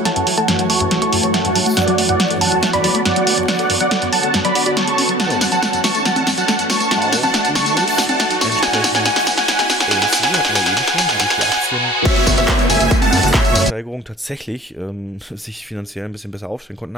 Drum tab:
CC |----------------|----------------|----------------|----------------|
HH |xxoxxxoxxxoxxxox|xxoxxxoxxxoxxxox|xxoxxxoxxxoxxxox|xxoxxxoxxxoxxxox|
TB |----------------|----------------|----------------|xxxxxxxxxxxxxxxx|
CP |----------------|----------------|----------------|----------------|
SD |o---o---o---o---|o---o---o---o---|o---o---o---o---|o-o-o-o-o-o-o-o-|
CG |----------------|----------------|----------------|---------oo-----|
BD |----------------|----------------|----------------|----------------|

CC |----------------|----------------|----------------|x---------------|
HH |xxoxxxoxxxoxxxox|xxoxxxoxxxoxxxox|xxoxxxoxxxox----|xxoxxxoxxxoxxxox|
TB |xxxxxxxxxxxxxxxx|xxxxxxxxxxxxxxxx|xxxxxxxxxxxx----|x-xxxxxxxxxxxxxx|
CP |----------------|----------------|----------------|----x-------x---|
SD |o-o-o-o-o-o-o-o-|oooooooooooooooo|oooooooooooo----|----------------|
CG |---o-------o----|---------oo-----|---o-------o----|---------oo-----|
BD |----------------|----------------|----------------|o-o-o---o---o---|